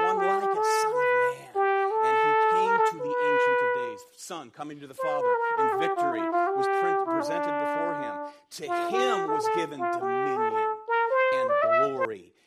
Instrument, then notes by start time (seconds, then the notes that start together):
muted trumpet
Already playing: A4
0.17 G4
0.41 G4
0.55 A4
0.93 B4
1.55 G4
1.91 A4
2.65 A#4
2.78 A4
3.01 B4
4.99 C5
5.21 B4
5.34 A#4
5.57 A4
5.72 G4
5.96 F4
6.11 E4
6.32 F4
6.47 G4
7.06 E4
7.20 D4
8.68 F4
8.92 G4
9.28 A4
9.43 A4
9.78 F4
10.01 G4
10.37 A4
10.51 A4
10.88 A#4
11.10 C5
11.49 D5
11.62 E5
11.99 C5